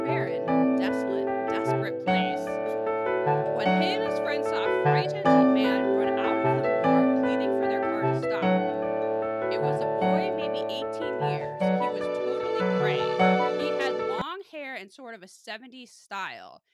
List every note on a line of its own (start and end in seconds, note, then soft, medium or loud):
0.00 1.95 A2 medium
0.00 0.14 E4 medium
0.00 0.14 A4 medium
0.08 0.23 C3 medium
0.08 0.15 A5 medium
0.28 0.54 B4 medium
0.47 0.62 E3 medium
0.47 0.74 C4 medium
0.47 0.74 D5 medium
0.88 1.14 B4 medium
1.07 1.33 G4 medium
1.27 1.53 G4 medium
1.47 1.73 E4 medium
1.47 1.73 A4 medium
1.67 1.82 C3 medium
1.67 1.74 A5 medium
1.87 2.13 B4 medium
2.06 5.13 A2 medium
2.06 2.22 F#3 medium
2.06 2.33 D4 medium
2.06 2.33 F#5 medium
2.47 2.73 D5 medium
2.66 2.92 A4 medium
2.86 3.12 A4 medium
3.06 3.32 F#4 medium
3.06 3.32 B4 medium
3.26 3.41 D3 medium
3.26 3.34 A5 medium
3.46 3.72 D5 medium
3.65 3.80 F#3 medium
3.65 3.92 D4 medium
3.65 3.92 F#5 medium
4.06 4.31 D5 medium
4.25 4.51 A4 medium
4.46 4.71 A4 medium
4.65 4.91 F#4 medium
4.65 4.91 B4 medium
4.85 5.00 D3 medium
4.85 4.93 A5 medium
5.05 5.31 D5 medium
5.24 8.31 A2 medium
5.24 5.40 E3 medium
5.24 5.51 C4 medium
5.24 5.51 D5 medium
5.64 5.90 B4 medium
5.84 6.10 G4 medium
6.04 6.30 G4 medium
6.24 6.50 E4 medium
6.24 6.50 A4 medium
6.44 6.59 C3 medium
6.44 6.52 A5 medium
6.64 6.90 B4 medium
6.64 6.90 E5 medium
6.84 6.99 E3 medium
6.84 7.09 C4 medium
6.84 7.10 D5 medium
7.23 7.49 B4 medium
7.44 7.69 G4 medium
7.63 7.89 G4 medium
7.83 8.09 E4 medium
7.83 8.09 A4 medium
8.02 8.17 C3 medium
8.02 8.10 A5 medium
8.23 8.49 B4 medium
8.23 8.49 E5 medium
8.42 11.48 A2 medium
8.42 8.57 F#3 medium
8.42 8.68 D4 medium
8.42 8.68 F#5 medium
8.82 9.08 D5 medium
9.02 9.28 A4 medium
9.22 9.48 A4 medium
9.42 9.68 F#4 medium
9.42 9.68 B4 medium
9.61 9.76 D3 medium
9.61 9.69 A5 soft
9.81 10.07 D5 medium
9.81 10.07 A5 soft
10.01 10.16 F#3 medium
10.01 10.27 D4 medium
10.01 10.27 F#5 medium
10.41 10.67 D5 soft
10.61 10.87 A4 medium
10.82 11.07 A4 soft
11.01 11.27 F#4 soft
11.01 11.27 B4 medium
11.21 11.36 D3 medium
11.21 11.28 A5 soft
11.41 11.59 D5 medium
11.41 11.67 A5 soft
11.60 14.21 B2 medium
11.60 11.76 F#3 medium
11.60 14.21 A4 medium
11.60 11.86 D5 medium
11.60 14.21 D5 medium
11.60 11.87 F#5 medium
11.80 12.06 D4 medium
11.80 11.88 B5 medium
12.01 12.26 D5 medium
12.20 12.46 F#4 medium
12.40 12.66 A4 medium
12.60 12.75 F#3 medium
12.60 12.86 B4 medium
12.80 12.95 D3 medium
12.80 13.06 F#4 medium
12.99 13.07 A5 medium
12.99 13.25 A5 medium
13.19 13.34 F#3 medium
13.19 13.45 D5 medium
13.19 13.45 F#5 medium
13.39 13.65 D4 medium
13.39 13.47 B5 medium
13.60 13.85 D5 medium
13.78 14.05 F#4 medium
13.99 14.21 A4 medium
14.18 14.21 B4 medium